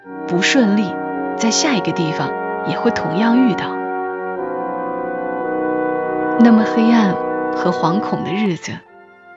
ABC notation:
X:1
M:12/8
L:1/8
Q:3/8=58
K:F#
V:1 name="Cornet"
A12 | B8- B3 z |]
V:2 name="Flugelhorn"
F12 | F12 |]
V:3 name="Euphonium"
C12- | C3 B,8 z |]
V:4 name="Trombone" clef=bass
D,3 C,3 G,3 F,3 | E,3 D,8 z |]
V:5 name="Tuba" clef=bass
F,,12 | B,,,8- B,,,3 z |]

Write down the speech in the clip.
不顺利，在下一个地方也会同样遇到。那么黑暗和惶恐的日子，